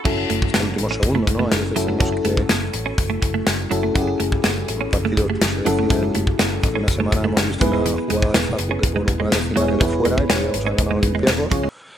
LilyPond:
<<
  \new Staff \with { instrumentName = "FM electric piano" } { \time 4/4 \key fis \minor \tempo 4 = 123 <cis' e' fis' a'>4 r2 r8 <cis' e' fis' a'>8 | <cis' e' fis' a'>4 r2 r8 <cis' e' fis' a'>8 | <cis' e' fis' g' gis'>4 r2 r8 <cis' e' fis' a'>8 | <cis' e' fis' a'>4 r2 r8 <b e' gis' b'>8~ |
<b e' gis' b'>4 r2 r8 <b e' gis' cis''>8 | <b e' gis' b'>4 r2 r8 <cis' eis' gis' cis''>8 | }
  \new Staff \with { instrumentName = "Clean electric guitar" } { \time 4/4 \key fis \minor fis16 r16 a16 r16 b16 r8 cis'16 r16 a16 r16 a16 r8 fis16 a16 | fis16 r16 a16 r16 b16 r8 cis'16 r16 a16 r16 a16 r8 fis16 a16 | fis16 r16 a16 r16 b16 r8 cis'16 r16 a16 r16 a16 r8 fis16 a16 | fis16 r16 a16 r16 b16 r8 cis'16 r16 a16 r16 a16 r8 fis16 gis16 |
e16 r16 gis16 r16 b16 r8 cis'16 r16 gis16 r16 gis16 r8 fis16 gis16 | e16 r16 gis16 r16 b16 r8 cis'16 r16 gis16 r16 gis16 r8 eis16 gis16 | }
  \new Staff \with { instrumentName = "Fingered electric bass" } { \clef bass \time 4/4 \key fis \minor fis,,8 fis,,8 fis,,8 a,,8 fis,,8 fis,,8 fis,,8 fis,,8 | fis,,8 fis,,8 fis,,8 a,,8 fis,,8 fis,,8 fis,,8 fis,,8 | fis,,8 fis,,8 fis,,8 a,,8 fis,,8 fis,,8 fis,,8 fis,,8 | fis,,8 fis,,8 fis,,8 a,,8 fis,,8 fis,,8 fis,,8 e,,8~ |
e,,8 e,,8 e,,8 fis,,8 e,,8 e,,8 e,,8 e,,8 | e,,8 e,,8 e,,8 gis,,8 e,,8 e,,8 e,,8 cis,8 | }
  \new DrumStaff \with { instrumentName = "Drums" } \drummode { \time 4/4 <cymc bd>8 hh16 bd16 <hh sn>8 hh8 <hh bd>8 <hh bd>8 <hh sn>8 hh8 | <hh bd>8 hh16 bd16 <hh sn>8 hh8 <hh bd>8 <hh bd>8 <hh sn>8 hh8 | <hh bd>8 hh16 bd16 <hh sn>8 hh8 <hh bd>8 <hh bd>8 <hh sn>8 hh8 | <hh bd>8 hh16 bd16 <hh sn>8 <hh bd>8 <hh bd>8 <hh bd>8 <hh sn>8 <hh bd>8 |
hh8 hh16 bd16 <hh sn>8 hh8 <hh bd>8 <hh bd>8 <hh sn>8 hh8 | <hh bd>8 hh16 bd16 <hh sn>8 hh8 <hh bd>8 <hh bd>8 <hh sn>8 <hh bd>8 | }
>>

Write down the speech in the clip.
hasta el último segundo, ¿no? Hay veces en los que los partidos pues se deciden hace una semana hemos visto una jugada de Facu que por una décima quedó fuera y podíamos haber ganado Olympiacos